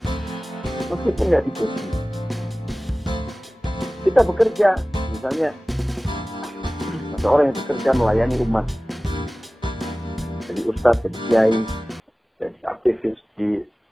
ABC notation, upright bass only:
X:1
M:4/4
L:1/16
Q:"Swing 16ths" 1/4=80
K:Dm
V:1 name="Upright bass" clef=bass
D,, z2 D,,3 D,, z3 A,,,4 D,,2 | D,, z2 D,,3 D,, z2 D,, D,, z3 C,, z | E,, z2 E,,3 E,, z3 E,,,4 E,,2 | E,, z2 E,,3 E,, z2 E,, z4 E,,2 |]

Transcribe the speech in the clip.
meskipun nggak dipuji kita bekerja, misalnya ada orang yang bekerja melayani umat. Jadi ustadz, jadi kiai, jadi aktivis di